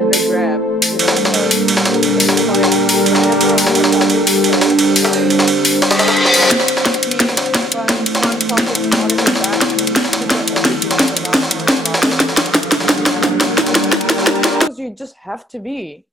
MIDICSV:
0, 0, Header, 1, 6, 480
1, 0, Start_track
1, 0, Tempo, 344828
1, 1382, Time_signature, 4, 2, 24, 8
1, 20429, End_track
2, 0, Start_track
2, 0, Title_t, "Ambient pad"
2, 0, Program_c, 0, 92
2, 0, Note_on_c, 0, 64, 85
2, 0, Note_on_c, 0, 69, 80
2, 0, Note_on_c, 0, 72, 82
2, 0, Note_on_c, 0, 81, 89
2, 1383, Note_off_c, 0, 69, 0
2, 1383, Note_off_c, 0, 72, 0
2, 1383, Note_on_c, 0, 62, 79
2, 1462, Note_on_c, 0, 67, 83
2, 1507, Note_on_c, 0, 58, 86
2, 1700, Note_on_c, 0, 79, 91
2, 2400, Note_off_c, 0, 64, 0
2, 3114, Note_off_c, 0, 81, 0
2, 5009, Note_on_c, 0, 72, 91
2, 5153, Note_off_c, 0, 58, 0
2, 9063, Note_on_c, 0, 64, 74
2, 9152, Note_on_c, 0, 69, 73
2, 9314, Note_on_c, 0, 81, 68
2, 9874, Note_off_c, 0, 67, 0
2, 9945, Note_off_c, 0, 79, 0
2, 10947, Note_off_c, 0, 62, 0
2, 16743, Note_off_c, 0, 69, 0
2, 16743, Note_on_c, 0, 62, 96
2, 16840, Note_on_c, 0, 67, 93
2, 17052, Note_on_c, 0, 58, 82
2, 17408, Note_on_c, 0, 79, 86
2, 17603, Note_off_c, 0, 72, 0
2, 18398, Note_off_c, 0, 64, 0
2, 18513, Note_off_c, 0, 81, 0
2, 20429, Note_off_c, 0, 58, 0
2, 20429, Note_off_c, 0, 62, 0
2, 20429, Note_off_c, 0, 67, 0
2, 20429, Note_off_c, 0, 79, 0
2, 20429, End_track
3, 0, Start_track
3, 0, Title_t, "Analog synth pad"
3, 0, Program_c, 1, 89
3, 0, Note_on_c, 1, 57, 74
3, 0, Note_on_c, 1, 64, 75
3, 0, Note_on_c, 1, 69, 71
3, 0, Note_on_c, 1, 72, 90
3, 1327, Note_off_c, 1, 57, 0
3, 1327, Note_off_c, 1, 64, 0
3, 1327, Note_off_c, 1, 72, 0
3, 1383, Note_on_c, 1, 55, 81
3, 1383, Note_on_c, 1, 62, 72
3, 1383, Note_on_c, 1, 70, 86
3, 9007, Note_off_c, 1, 55, 0
3, 9007, Note_off_c, 1, 62, 0
3, 9007, Note_off_c, 1, 69, 0
3, 9007, Note_off_c, 1, 70, 0
3, 9063, Note_on_c, 1, 57, 82
3, 9063, Note_on_c, 1, 64, 76
3, 9063, Note_on_c, 1, 69, 74
3, 9063, Note_on_c, 1, 72, 84
3, 16687, Note_off_c, 1, 57, 0
3, 16687, Note_off_c, 1, 64, 0
3, 16687, Note_off_c, 1, 72, 0
3, 16743, Note_on_c, 1, 55, 76
3, 16743, Note_on_c, 1, 62, 78
3, 16743, Note_on_c, 1, 70, 93
3, 20429, Note_off_c, 1, 55, 0
3, 20429, Note_off_c, 1, 62, 0
3, 20429, Note_off_c, 1, 69, 0
3, 20429, Note_off_c, 1, 70, 0
3, 20429, End_track
4, 0, Start_track
4, 0, Title_t, "Reverse cymbal"
4, 0, Program_c, 2, 119
4, 8103, Note_on_c, 2, 60, 75
4, 9063, Note_off_c, 2, 60, 0
4, 20429, End_track
5, 0, Start_track
5, 0, Title_t, "Riser"
5, 0, Program_c, 3, 103
5, 9063, Note_on_c, 3, 60, 77
5, 20429, Note_off_c, 3, 60, 0
5, 20429, End_track
6, 0, Start_track
6, 0, Title_t, "Drums"
6, 182, Note_on_c, 9, 46, 78
6, 322, Note_off_c, 9, 46, 0
6, 1142, Note_on_c, 9, 46, 74
6, 1281, Note_off_c, 9, 46, 0
6, 1382, Note_on_c, 9, 51, 88
6, 1502, Note_on_c, 9, 38, 52
6, 1521, Note_off_c, 9, 51, 0
6, 1622, Note_on_c, 9, 51, 65
6, 1641, Note_off_c, 9, 38, 0
6, 1742, Note_on_c, 9, 38, 43
6, 1762, Note_off_c, 9, 51, 0
6, 1862, Note_on_c, 9, 51, 83
6, 1881, Note_off_c, 9, 38, 0
6, 2001, Note_off_c, 9, 51, 0
6, 2102, Note_on_c, 9, 46, 79
6, 2102, Note_on_c, 9, 51, 68
6, 2241, Note_off_c, 9, 46, 0
6, 2242, Note_off_c, 9, 51, 0
6, 2342, Note_on_c, 9, 51, 87
6, 2462, Note_on_c, 9, 38, 44
6, 2481, Note_off_c, 9, 51, 0
6, 2582, Note_off_c, 9, 38, 0
6, 2582, Note_on_c, 9, 38, 53
6, 2582, Note_on_c, 9, 51, 63
6, 2702, Note_off_c, 9, 51, 0
6, 2702, Note_on_c, 9, 51, 43
6, 2721, Note_off_c, 9, 38, 0
6, 2822, Note_off_c, 9, 51, 0
6, 2822, Note_on_c, 9, 51, 83
6, 2961, Note_off_c, 9, 51, 0
6, 3062, Note_on_c, 9, 46, 76
6, 3062, Note_on_c, 9, 51, 63
6, 3182, Note_on_c, 9, 38, 53
6, 3201, Note_off_c, 9, 51, 0
6, 3202, Note_off_c, 9, 46, 0
6, 3302, Note_on_c, 9, 51, 90
6, 3321, Note_off_c, 9, 38, 0
6, 3441, Note_off_c, 9, 51, 0
6, 3542, Note_on_c, 9, 51, 62
6, 3662, Note_on_c, 9, 38, 40
6, 3682, Note_off_c, 9, 51, 0
6, 3782, Note_on_c, 9, 51, 84
6, 3802, Note_off_c, 9, 38, 0
6, 3921, Note_off_c, 9, 51, 0
6, 4022, Note_on_c, 9, 46, 78
6, 4022, Note_on_c, 9, 51, 66
6, 4161, Note_off_c, 9, 46, 0
6, 4161, Note_off_c, 9, 51, 0
6, 4262, Note_on_c, 9, 51, 86
6, 4383, Note_on_c, 9, 38, 38
6, 4401, Note_off_c, 9, 51, 0
6, 4503, Note_on_c, 9, 51, 62
6, 4522, Note_off_c, 9, 38, 0
6, 4622, Note_off_c, 9, 51, 0
6, 4622, Note_on_c, 9, 51, 42
6, 4742, Note_off_c, 9, 51, 0
6, 4742, Note_on_c, 9, 51, 88
6, 4863, Note_off_c, 9, 51, 0
6, 4863, Note_on_c, 9, 51, 44
6, 4982, Note_off_c, 9, 51, 0
6, 4982, Note_on_c, 9, 46, 75
6, 4982, Note_on_c, 9, 51, 64
6, 5102, Note_on_c, 9, 38, 52
6, 5121, Note_off_c, 9, 46, 0
6, 5121, Note_off_c, 9, 51, 0
6, 5222, Note_on_c, 9, 51, 88
6, 5242, Note_off_c, 9, 38, 0
6, 5343, Note_on_c, 9, 38, 51
6, 5361, Note_off_c, 9, 51, 0
6, 5462, Note_on_c, 9, 51, 64
6, 5482, Note_off_c, 9, 38, 0
6, 5583, Note_on_c, 9, 38, 43
6, 5602, Note_off_c, 9, 51, 0
6, 5703, Note_on_c, 9, 51, 76
6, 5722, Note_off_c, 9, 38, 0
6, 5842, Note_off_c, 9, 51, 0
6, 5943, Note_on_c, 9, 46, 79
6, 5943, Note_on_c, 9, 51, 69
6, 6082, Note_off_c, 9, 46, 0
6, 6082, Note_off_c, 9, 51, 0
6, 6183, Note_on_c, 9, 51, 83
6, 6303, Note_on_c, 9, 38, 43
6, 6322, Note_off_c, 9, 51, 0
6, 6422, Note_off_c, 9, 38, 0
6, 6422, Note_on_c, 9, 38, 56
6, 6422, Note_on_c, 9, 51, 65
6, 6543, Note_off_c, 9, 51, 0
6, 6543, Note_on_c, 9, 51, 41
6, 6562, Note_off_c, 9, 38, 0
6, 6662, Note_off_c, 9, 51, 0
6, 6662, Note_on_c, 9, 51, 84
6, 6802, Note_off_c, 9, 51, 0
6, 6903, Note_on_c, 9, 46, 76
6, 6903, Note_on_c, 9, 51, 69
6, 7023, Note_on_c, 9, 38, 52
6, 7042, Note_off_c, 9, 46, 0
6, 7042, Note_off_c, 9, 51, 0
6, 7143, Note_on_c, 9, 51, 88
6, 7162, Note_off_c, 9, 38, 0
6, 7282, Note_off_c, 9, 51, 0
6, 7383, Note_on_c, 9, 51, 65
6, 7503, Note_on_c, 9, 38, 39
6, 7522, Note_off_c, 9, 51, 0
6, 7622, Note_on_c, 9, 51, 80
6, 7642, Note_off_c, 9, 38, 0
6, 7762, Note_off_c, 9, 51, 0
6, 7863, Note_on_c, 9, 46, 78
6, 7863, Note_on_c, 9, 51, 69
6, 8002, Note_off_c, 9, 46, 0
6, 8002, Note_off_c, 9, 51, 0
6, 8103, Note_on_c, 9, 38, 101
6, 8103, Note_on_c, 9, 51, 75
6, 8222, Note_off_c, 9, 38, 0
6, 8222, Note_off_c, 9, 51, 0
6, 8222, Note_on_c, 9, 38, 107
6, 8222, Note_on_c, 9, 51, 76
6, 8342, Note_off_c, 9, 38, 0
6, 8342, Note_off_c, 9, 51, 0
6, 8342, Note_on_c, 9, 38, 105
6, 8342, Note_on_c, 9, 51, 76
6, 8463, Note_off_c, 9, 38, 0
6, 8463, Note_off_c, 9, 51, 0
6, 8463, Note_on_c, 9, 38, 109
6, 8463, Note_on_c, 9, 51, 77
6, 8583, Note_off_c, 9, 51, 0
6, 8583, Note_on_c, 9, 51, 59
6, 8602, Note_off_c, 9, 38, 0
6, 8702, Note_on_c, 9, 38, 40
6, 8722, Note_off_c, 9, 51, 0
6, 8822, Note_on_c, 9, 51, 69
6, 8823, Note_on_c, 9, 46, 74
6, 8842, Note_off_c, 9, 38, 0
6, 8942, Note_on_c, 9, 38, 55
6, 8961, Note_off_c, 9, 51, 0
6, 8962, Note_off_c, 9, 46, 0
6, 9062, Note_on_c, 9, 51, 87
6, 9063, Note_off_c, 9, 38, 0
6, 9063, Note_on_c, 9, 38, 49
6, 9063, Note_on_c, 9, 42, 93
6, 9182, Note_off_c, 9, 38, 0
6, 9182, Note_on_c, 9, 38, 55
6, 9201, Note_off_c, 9, 51, 0
6, 9202, Note_off_c, 9, 42, 0
6, 9302, Note_on_c, 9, 51, 66
6, 9303, Note_on_c, 9, 42, 66
6, 9321, Note_off_c, 9, 38, 0
6, 9422, Note_on_c, 9, 38, 43
6, 9441, Note_off_c, 9, 51, 0
6, 9442, Note_off_c, 9, 42, 0
6, 9541, Note_off_c, 9, 38, 0
6, 9541, Note_on_c, 9, 38, 102
6, 9541, Note_on_c, 9, 51, 78
6, 9543, Note_off_c, 9, 38, 0
6, 9543, Note_on_c, 9, 38, 49
6, 9543, Note_on_c, 9, 42, 96
6, 9663, Note_off_c, 9, 42, 0
6, 9663, Note_on_c, 9, 42, 39
6, 9681, Note_off_c, 9, 51, 0
6, 9682, Note_off_c, 9, 38, 0
6, 9782, Note_on_c, 9, 51, 70
6, 9783, Note_off_c, 9, 42, 0
6, 9783, Note_on_c, 9, 42, 68
6, 9903, Note_off_c, 9, 42, 0
6, 9903, Note_on_c, 9, 42, 37
6, 9921, Note_off_c, 9, 51, 0
6, 10022, Note_on_c, 9, 51, 86
6, 10023, Note_off_c, 9, 42, 0
6, 10023, Note_on_c, 9, 38, 52
6, 10023, Note_on_c, 9, 42, 97
6, 10142, Note_off_c, 9, 38, 0
6, 10142, Note_on_c, 9, 38, 44
6, 10161, Note_off_c, 9, 51, 0
6, 10162, Note_off_c, 9, 42, 0
6, 10262, Note_off_c, 9, 38, 0
6, 10262, Note_on_c, 9, 38, 54
6, 10262, Note_on_c, 9, 51, 67
6, 10263, Note_on_c, 9, 42, 70
6, 10382, Note_off_c, 9, 51, 0
6, 10382, Note_on_c, 9, 51, 44
6, 10401, Note_off_c, 9, 38, 0
6, 10402, Note_off_c, 9, 42, 0
6, 10502, Note_off_c, 9, 51, 0
6, 10502, Note_on_c, 9, 38, 52
6, 10502, Note_on_c, 9, 42, 95
6, 10502, Note_on_c, 9, 51, 82
6, 10641, Note_off_c, 9, 51, 0
6, 10642, Note_off_c, 9, 38, 0
6, 10642, Note_off_c, 9, 42, 0
6, 10742, Note_on_c, 9, 42, 63
6, 10881, Note_off_c, 9, 42, 0
6, 10982, Note_on_c, 9, 38, 52
6, 10982, Note_on_c, 9, 42, 96
6, 10982, Note_on_c, 9, 51, 81
6, 11121, Note_off_c, 9, 51, 0
6, 11122, Note_off_c, 9, 38, 0
6, 11122, Note_off_c, 9, 42, 0
6, 11222, Note_on_c, 9, 42, 61
6, 11222, Note_on_c, 9, 51, 65
6, 11342, Note_off_c, 9, 42, 0
6, 11342, Note_on_c, 9, 38, 41
6, 11342, Note_on_c, 9, 42, 36
6, 11361, Note_off_c, 9, 51, 0
6, 11462, Note_off_c, 9, 38, 0
6, 11462, Note_off_c, 9, 42, 0
6, 11462, Note_on_c, 9, 38, 57
6, 11462, Note_on_c, 9, 42, 94
6, 11462, Note_on_c, 9, 51, 86
6, 11582, Note_off_c, 9, 42, 0
6, 11582, Note_on_c, 9, 42, 36
6, 11601, Note_off_c, 9, 38, 0
6, 11601, Note_off_c, 9, 51, 0
6, 11702, Note_off_c, 9, 42, 0
6, 11702, Note_on_c, 9, 42, 67
6, 11702, Note_on_c, 9, 51, 72
6, 11822, Note_off_c, 9, 42, 0
6, 11822, Note_on_c, 9, 42, 36
6, 11841, Note_off_c, 9, 51, 0
6, 11942, Note_off_c, 9, 42, 0
6, 11942, Note_on_c, 9, 38, 57
6, 11942, Note_on_c, 9, 42, 96
6, 11942, Note_on_c, 9, 51, 85
6, 12062, Note_off_c, 9, 38, 0
6, 12062, Note_on_c, 9, 38, 39
6, 12081, Note_off_c, 9, 42, 0
6, 12081, Note_off_c, 9, 51, 0
6, 12182, Note_on_c, 9, 42, 65
6, 12182, Note_on_c, 9, 51, 65
6, 12201, Note_off_c, 9, 38, 0
6, 12302, Note_off_c, 9, 51, 0
6, 12302, Note_on_c, 9, 51, 43
6, 12321, Note_off_c, 9, 42, 0
6, 12422, Note_off_c, 9, 51, 0
6, 12422, Note_on_c, 9, 38, 54
6, 12422, Note_on_c, 9, 42, 92
6, 12422, Note_on_c, 9, 51, 83
6, 12542, Note_off_c, 9, 51, 0
6, 12542, Note_on_c, 9, 51, 45
6, 12561, Note_off_c, 9, 38, 0
6, 12561, Note_off_c, 9, 42, 0
6, 12662, Note_off_c, 9, 51, 0
6, 12662, Note_on_c, 9, 42, 62
6, 12662, Note_on_c, 9, 51, 64
6, 12782, Note_on_c, 9, 38, 54
6, 12801, Note_off_c, 9, 42, 0
6, 12801, Note_off_c, 9, 51, 0
6, 12902, Note_off_c, 9, 38, 0
6, 12902, Note_on_c, 9, 38, 60
6, 12902, Note_on_c, 9, 42, 90
6, 12902, Note_on_c, 9, 51, 93
6, 13022, Note_off_c, 9, 38, 0
6, 13022, Note_on_c, 9, 38, 54
6, 13041, Note_off_c, 9, 42, 0
6, 13041, Note_off_c, 9, 51, 0
6, 13142, Note_on_c, 9, 42, 63
6, 13142, Note_on_c, 9, 51, 64
6, 13161, Note_off_c, 9, 38, 0
6, 13262, Note_on_c, 9, 38, 43
6, 13281, Note_off_c, 9, 42, 0
6, 13281, Note_off_c, 9, 51, 0
6, 13382, Note_off_c, 9, 38, 0
6, 13382, Note_on_c, 9, 38, 62
6, 13382, Note_on_c, 9, 42, 93
6, 13382, Note_on_c, 9, 51, 82
6, 13502, Note_off_c, 9, 42, 0
6, 13502, Note_on_c, 9, 42, 36
6, 13521, Note_off_c, 9, 51, 0
6, 13522, Note_off_c, 9, 38, 0
6, 13622, Note_on_c, 9, 51, 68
6, 13623, Note_off_c, 9, 42, 0
6, 13623, Note_on_c, 9, 42, 69
6, 13742, Note_off_c, 9, 42, 0
6, 13742, Note_on_c, 9, 42, 34
6, 13761, Note_off_c, 9, 51, 0
6, 13862, Note_off_c, 9, 42, 0
6, 13862, Note_on_c, 9, 38, 64
6, 13862, Note_on_c, 9, 42, 91
6, 13862, Note_on_c, 9, 51, 89
6, 13982, Note_off_c, 9, 38, 0
6, 13982, Note_on_c, 9, 38, 44
6, 14001, Note_off_c, 9, 42, 0
6, 14001, Note_off_c, 9, 51, 0
6, 14102, Note_off_c, 9, 38, 0
6, 14102, Note_on_c, 9, 38, 53
6, 14102, Note_on_c, 9, 42, 65
6, 14102, Note_on_c, 9, 51, 64
6, 14222, Note_off_c, 9, 51, 0
6, 14222, Note_on_c, 9, 51, 44
6, 14241, Note_off_c, 9, 38, 0
6, 14242, Note_off_c, 9, 42, 0
6, 14342, Note_off_c, 9, 51, 0
6, 14342, Note_on_c, 9, 38, 67
6, 14342, Note_on_c, 9, 42, 85
6, 14342, Note_on_c, 9, 51, 82
6, 14481, Note_off_c, 9, 51, 0
6, 14482, Note_off_c, 9, 38, 0
6, 14482, Note_off_c, 9, 42, 0
6, 14582, Note_on_c, 9, 42, 60
6, 14582, Note_on_c, 9, 51, 68
6, 14702, Note_on_c, 9, 38, 55
6, 14721, Note_off_c, 9, 51, 0
6, 14722, Note_off_c, 9, 42, 0
6, 14822, Note_off_c, 9, 38, 0
6, 14822, Note_on_c, 9, 38, 66
6, 14822, Note_on_c, 9, 42, 87
6, 14822, Note_on_c, 9, 51, 91
6, 14961, Note_off_c, 9, 38, 0
6, 14961, Note_off_c, 9, 42, 0
6, 14961, Note_off_c, 9, 51, 0
6, 15062, Note_on_c, 9, 51, 66
6, 15063, Note_on_c, 9, 42, 62
6, 15182, Note_on_c, 9, 38, 40
6, 15183, Note_off_c, 9, 42, 0
6, 15183, Note_on_c, 9, 42, 36
6, 15201, Note_off_c, 9, 51, 0
6, 15302, Note_off_c, 9, 38, 0
6, 15302, Note_off_c, 9, 42, 0
6, 15302, Note_on_c, 9, 38, 70
6, 15302, Note_on_c, 9, 42, 92
6, 15302, Note_on_c, 9, 51, 83
6, 15423, Note_off_c, 9, 42, 0
6, 15423, Note_on_c, 9, 42, 36
6, 15441, Note_off_c, 9, 38, 0
6, 15441, Note_off_c, 9, 51, 0
6, 15542, Note_off_c, 9, 42, 0
6, 15542, Note_on_c, 9, 42, 61
6, 15542, Note_on_c, 9, 51, 73
6, 15662, Note_off_c, 9, 42, 0
6, 15662, Note_on_c, 9, 42, 34
6, 15681, Note_off_c, 9, 51, 0
6, 15782, Note_off_c, 9, 42, 0
6, 15782, Note_on_c, 9, 38, 70
6, 15782, Note_on_c, 9, 42, 91
6, 15782, Note_on_c, 9, 51, 86
6, 15902, Note_off_c, 9, 38, 0
6, 15902, Note_on_c, 9, 38, 41
6, 15921, Note_off_c, 9, 42, 0
6, 15921, Note_off_c, 9, 51, 0
6, 16022, Note_on_c, 9, 42, 63
6, 16022, Note_on_c, 9, 51, 68
6, 16041, Note_off_c, 9, 38, 0
6, 16142, Note_off_c, 9, 51, 0
6, 16142, Note_on_c, 9, 51, 45
6, 16162, Note_off_c, 9, 42, 0
6, 16262, Note_off_c, 9, 51, 0
6, 16262, Note_on_c, 9, 38, 117
6, 16262, Note_on_c, 9, 51, 85
6, 16263, Note_off_c, 9, 38, 0
6, 16263, Note_on_c, 9, 38, 71
6, 16263, Note_on_c, 9, 42, 88
6, 16383, Note_off_c, 9, 51, 0
6, 16383, Note_on_c, 9, 51, 46
6, 16402, Note_off_c, 9, 38, 0
6, 16402, Note_off_c, 9, 42, 0
6, 16502, Note_off_c, 9, 51, 0
6, 16502, Note_on_c, 9, 51, 68
6, 16503, Note_on_c, 9, 42, 63
6, 16622, Note_on_c, 9, 38, 57
6, 16641, Note_off_c, 9, 51, 0
6, 16642, Note_off_c, 9, 42, 0
6, 16742, Note_off_c, 9, 38, 0
6, 16742, Note_on_c, 9, 38, 76
6, 16742, Note_on_c, 9, 42, 87
6, 16742, Note_on_c, 9, 51, 93
6, 16863, Note_off_c, 9, 38, 0
6, 16863, Note_on_c, 9, 38, 56
6, 16882, Note_off_c, 9, 42, 0
6, 16882, Note_off_c, 9, 51, 0
6, 16982, Note_off_c, 9, 38, 0
6, 16982, Note_on_c, 9, 38, 76
6, 16982, Note_on_c, 9, 42, 61
6, 16982, Note_on_c, 9, 51, 68
6, 17103, Note_off_c, 9, 38, 0
6, 17103, Note_on_c, 9, 38, 44
6, 17122, Note_off_c, 9, 42, 0
6, 17122, Note_off_c, 9, 51, 0
6, 17222, Note_off_c, 9, 38, 0
6, 17222, Note_on_c, 9, 38, 114
6, 17222, Note_on_c, 9, 42, 90
6, 17222, Note_on_c, 9, 51, 84
6, 17342, Note_off_c, 9, 42, 0
6, 17342, Note_on_c, 9, 42, 34
6, 17362, Note_off_c, 9, 38, 0
6, 17362, Note_off_c, 9, 51, 0
6, 17462, Note_off_c, 9, 42, 0
6, 17462, Note_on_c, 9, 38, 78
6, 17462, Note_on_c, 9, 42, 64
6, 17462, Note_on_c, 9, 51, 72
6, 17582, Note_off_c, 9, 42, 0
6, 17582, Note_on_c, 9, 42, 35
6, 17602, Note_off_c, 9, 38, 0
6, 17602, Note_off_c, 9, 51, 0
6, 17702, Note_off_c, 9, 42, 0
6, 17702, Note_on_c, 9, 38, 79
6, 17702, Note_on_c, 9, 42, 91
6, 17702, Note_on_c, 9, 51, 82
6, 17822, Note_off_c, 9, 38, 0
6, 17822, Note_on_c, 9, 38, 48
6, 17841, Note_off_c, 9, 42, 0
6, 17841, Note_off_c, 9, 51, 0
6, 17942, Note_off_c, 9, 38, 0
6, 17942, Note_on_c, 9, 38, 80
6, 17942, Note_on_c, 9, 42, 65
6, 17942, Note_on_c, 9, 51, 67
6, 18062, Note_off_c, 9, 51, 0
6, 18062, Note_on_c, 9, 51, 45
6, 18082, Note_off_c, 9, 38, 0
6, 18082, Note_off_c, 9, 42, 0
6, 18181, Note_off_c, 9, 51, 0
6, 18181, Note_on_c, 9, 38, 121
6, 18181, Note_on_c, 9, 51, 84
6, 18182, Note_off_c, 9, 38, 0
6, 18182, Note_on_c, 9, 38, 78
6, 18182, Note_on_c, 9, 42, 89
6, 18320, Note_off_c, 9, 51, 0
6, 18321, Note_off_c, 9, 38, 0
6, 18321, Note_off_c, 9, 42, 0
6, 18422, Note_on_c, 9, 38, 81
6, 18422, Note_on_c, 9, 42, 63
6, 18561, Note_off_c, 9, 38, 0
6, 18561, Note_off_c, 9, 42, 0
6, 18661, Note_on_c, 9, 38, 103
6, 18661, Note_on_c, 9, 51, 84
6, 18662, Note_off_c, 9, 38, 0
6, 18662, Note_on_c, 9, 38, 83
6, 18662, Note_on_c, 9, 42, 94
6, 18801, Note_off_c, 9, 38, 0
6, 18801, Note_off_c, 9, 42, 0
6, 18801, Note_off_c, 9, 51, 0
6, 18902, Note_on_c, 9, 38, 83
6, 18902, Note_on_c, 9, 42, 62
6, 18902, Note_on_c, 9, 51, 68
6, 19022, Note_off_c, 9, 38, 0
6, 19022, Note_off_c, 9, 42, 0
6, 19022, Note_on_c, 9, 38, 42
6, 19022, Note_on_c, 9, 42, 35
6, 19041, Note_off_c, 9, 51, 0
6, 19141, Note_off_c, 9, 38, 0
6, 19141, Note_on_c, 9, 38, 110
6, 19141, Note_on_c, 9, 51, 81
6, 19142, Note_off_c, 9, 38, 0
6, 19142, Note_off_c, 9, 42, 0
6, 19142, Note_on_c, 9, 38, 85
6, 19142, Note_on_c, 9, 42, 96
6, 19262, Note_off_c, 9, 42, 0
6, 19262, Note_on_c, 9, 42, 38
6, 19281, Note_off_c, 9, 38, 0
6, 19281, Note_off_c, 9, 51, 0
6, 19382, Note_off_c, 9, 42, 0
6, 19382, Note_on_c, 9, 38, 91
6, 19382, Note_on_c, 9, 42, 69
6, 19382, Note_on_c, 9, 51, 75
6, 19502, Note_off_c, 9, 42, 0
6, 19502, Note_on_c, 9, 42, 37
6, 19521, Note_off_c, 9, 38, 0
6, 19521, Note_off_c, 9, 51, 0
6, 19622, Note_off_c, 9, 42, 0
6, 19622, Note_on_c, 9, 38, 91
6, 19622, Note_on_c, 9, 42, 93
6, 19622, Note_on_c, 9, 51, 89
6, 19742, Note_off_c, 9, 38, 0
6, 19742, Note_on_c, 9, 38, 40
6, 19761, Note_off_c, 9, 42, 0
6, 19761, Note_off_c, 9, 51, 0
6, 19862, Note_off_c, 9, 38, 0
6, 19862, Note_on_c, 9, 38, 93
6, 19862, Note_on_c, 9, 42, 69
6, 19862, Note_on_c, 9, 51, 67
6, 19982, Note_off_c, 9, 51, 0
6, 19982, Note_on_c, 9, 51, 46
6, 20001, Note_off_c, 9, 38, 0
6, 20001, Note_off_c, 9, 42, 0
6, 20102, Note_off_c, 9, 51, 0
6, 20102, Note_on_c, 9, 38, 90
6, 20102, Note_on_c, 9, 42, 96
6, 20102, Note_on_c, 9, 51, 93
6, 20222, Note_off_c, 9, 51, 0
6, 20222, Note_on_c, 9, 51, 45
6, 20241, Note_off_c, 9, 38, 0
6, 20241, Note_off_c, 9, 42, 0
6, 20342, Note_off_c, 9, 51, 0
6, 20342, Note_on_c, 9, 38, 84
6, 20342, Note_on_c, 9, 42, 67
6, 20342, Note_on_c, 9, 51, 71
6, 20429, Note_off_c, 9, 38, 0
6, 20429, Note_off_c, 9, 42, 0
6, 20429, Note_off_c, 9, 51, 0
6, 20429, End_track
0, 0, End_of_file